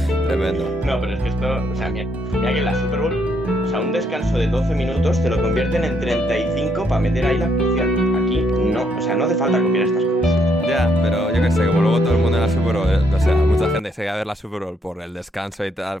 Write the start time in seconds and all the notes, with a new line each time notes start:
Already playing: D2 C3 E3 G3 D4
0.08 E4 A4
0.26 D4 G4
0.45 C2 E3
0.64 E4
0.82 B1 B2
1.01 D#4
1.19 B1 B2 F#4
1.38 A3
1.57 F#4
1.76 D#4
2.14 F#4
2.32 B1 A3 A4
2.51 D#4 B4
2.70 B2 F#4 B4
2.89 A3
3.09 A1 G4
3.27 D#4
3.45 F#3 A4
3.64 F#4
3.82 A3
4.02 D#4
4.20 A1 A2 E4
4.39 C4
4.58 E4
4.77 B3
4.96 E2 E3
5.15 E4
5.34 B1 C4 A4
5.53 B3 B4
5.72 A2 E4
5.91 C4
6.10 E4 D5
6.28 B3
6.47 A1 E3
6.66 E4
6.85 A1 C4
7.03 B3
7.22 B1 B2 F#4
7.41 B3
7.59 F#4 G4
7.77 D#4 F#4
7.96 F#3 F#4
8.15 F#4
8.34 B1 B3
8.53 D#4
8.72 B2 D#4 F#4
8.91 B3
9.10 F#4
9.28 D#4
9.47 F#3 F#4
9.66 F#4
9.85 B3
10.05 D#4
10.20 E2 D3 G3 B3 E4 D5
10.60 D4 D5
10.78 E2
10.96 E4
11.34 E2 D4
11.38 B4
11.56 A4
11.72 E3 G4
12.09 E2 E4
12.47 G3
12.84 C2 E4
13.21 D2 D3 F#3 A3
13.26 F#4
13.59 D4
13.64 A4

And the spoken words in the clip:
Tremendo. No, pero es que esto, o sea, mira, mira que en la Super Bowl O sea, un descanso de 12 minutos te lo convierten en 35 para meter ahí la actuación. Aquí no, o sea, no hace falta copiar estas cosas. Ya, pero yo qué sé, como luego todo el mundo en la Super Bowl, o sea, mucha gente se va a ver la Super Bowl por el descanso y tal,